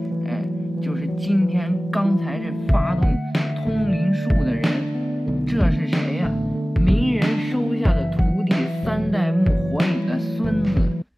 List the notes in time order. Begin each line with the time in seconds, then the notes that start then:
Already playing: E3 F#3 A3 E4
0.12 E3
0.42 F#3
0.77 E3
1.08 F#3
1.41 E3
1.73 F#3
2.05 E4
2.36 A3
2.68 B1 D3 E5, kick
3.01 A3 F#5, kick
3.33 D3 E5, snare
3.65 A1 A3
3.87 D5
3.99 D3
4.30 B1 A3, kick
4.63 D4, snare
4.95 B3
5.26 B1 D3
5.60 A3, kick
5.92 D3, snare
6.23 A1 A3
6.55 D3
6.76 kick
6.88 B1 A3, kick
7.21 D4, snare
7.51 B3
7.85 F#1 E3 E5, kick
8.18 F#3 F#5, kick
8.49 E3 E5, snare
8.83 E1 F#3
9.01 C#5
9.15 E3
9.46 F#1 F#3, kick
9.79 E4, snare
10.12 A3
10.44 F#1 E3
10.65 snare
10.74 F#3, kick